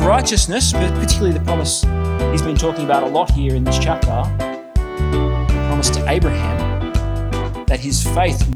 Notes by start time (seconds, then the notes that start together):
Already playing: D3 F#3 A3 D4
0.01 D2 A3 D4 F#4 A4 D5, closed hi-hat
0.22 A3 D4 F#4 A4, cross-stick
0.37 kick, closed hi-hat
0.59 E2, closed hi-hat
0.73 D2 E3 G3 B3 E4 G4 B4 E5, closed hi-hat
0.95 B3 E4 G4 B4, closed hi-hat
1.10 E2, kick, cross-stick, closed hi-hat
1.32 closed hi-hat
1.47 B3 E4 G4 B4 E5, closed hi-hat
1.69 closed hi-hat
1.83 E2 G3 B3 E4 G4, kick, closed hi-hat
2.04 closed hi-hat
2.19 D2 B3 E4 G4 B4 E5, closed hi-hat
2.41 B3 E4 G4 B4
2.56 E3 G3 B3 E4, kick, cross-stick, closed hi-hat
2.79 closed hi-hat
2.92 B3 E4 G4 B4 E5, closed hi-hat
3.15 B3 E4 G4 B4, closed hi-hat
3.28 C2, kick, closed hi-hat
3.50 closed hi-hat
3.66 C2 E3 G3 C4 E4 G4 C5 E5, closed hi-hat
3.88 C4 E4 G4 C5
4.02 G1, kick, cross-stick, closed hi-hat
4.24 closed hi-hat
4.39 C4 E4 G4 C5 E5, closed hi-hat
4.76 F#3 A3 D4 F#4, kick, closed hi-hat
4.97 D2, closed hi-hat
5.12 B1 D4 F#4 A4 D5, closed hi-hat
5.34 D4 F#4 A4 D5
5.49 C2 D3 F#3 A3 D4, kick, cross-stick, closed hi-hat
5.72 closed hi-hat
5.85 D2 D4 F#4 A4 D5, open hi-hat
6.07 D4 F#4 A4 D5, closed hi-hat
6.21 E1 D3 G3 B3 D4, kick, closed hi-hat
6.43 closed hi-hat
6.58 F#1 B3 E4 G4 B4, closed hi-hat
6.79 E3 G3 B3 E4 G4 B4
6.94 G1, kick, cross-stick, closed hi-hat
7.16 closed hi-hat
7.30 G3 B3 E4 G4 B4, cross-stick, closed hi-hat
7.54 B3 E4 G4 B4, closed hi-hat
7.68 kick, closed hi-hat
7.90 A1, closed hi-hat
8.05 G1 B3 E4 G4 B4, closed hi-hat
8.27 B3 E4 G4 B4, closed hi-hat
8.41 B1, kick, cross-stick, closed hi-hat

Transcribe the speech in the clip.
righteousness, particularly the promise he's been talking about a lot here in this chapter, the promise to Abraham that his faith would